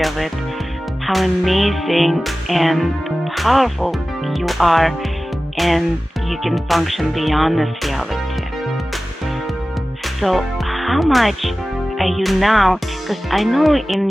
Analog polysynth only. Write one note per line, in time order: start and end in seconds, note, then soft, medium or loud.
0.32 0.92 C4 medium
0.32 0.92 D#4 medium
0.32 0.93 A#4 loud
1.43 2.33 D4 medium
1.43 2.33 D#4 medium
1.43 2.33 G4 loud
2.55 2.62 D4 medium
2.55 2.62 D#4 medium
2.55 2.63 F4 loud
2.69 3.29 D4 medium
2.69 3.29 D#4 medium
2.69 3.29 F4 loud
3.94 4.01 C4 medium
3.94 4.01 D4 medium
3.94 4.01 F4 medium
4.08 4.45 C4 medium
4.08 4.45 D4 medium
4.08 4.45 G4 loud
4.77 5.37 C4 medium
4.77 5.37 D4 medium
4.77 5.37 G4 loud
6.16 6.61 A#3 medium
6.16 6.61 D4 medium
6.16 6.61 A4 medium
6.99 7.07 A#3 medium
6.99 7.07 D4 medium
6.99 7.07 A4 loud
7.13 7.73 A#3 medium
7.13 7.73 D4 medium
7.13 7.73 A4 medium
8.10 8.44 C4 medium
8.10 8.44 D#4 medium
8.10 8.44 A#4 loud
8.52 8.89 C4 medium
8.52 8.90 D#4 medium
8.52 8.90 A#4 loud
9.22 9.81 C4 loud
9.22 9.82 D#4 medium
9.22 9.82 A#4 loud
10.33 11.22 C4 medium
10.33 11.22 F4 medium
10.33 11.22 A4 loud
11.44 11.51 C4 medium
11.44 11.51 F4 medium
11.44 11.51 A4 loud
11.58 12.17 C4 medium
11.58 12.18 F4 medium
11.58 12.18 G4 loud
12.82 13.05 D#4 medium
12.82 13.05 F4 medium
12.82 13.05 A4 medium
13.24 13.77 D#4 medium
13.24 13.77 F4 medium
13.24 13.77 C5 medium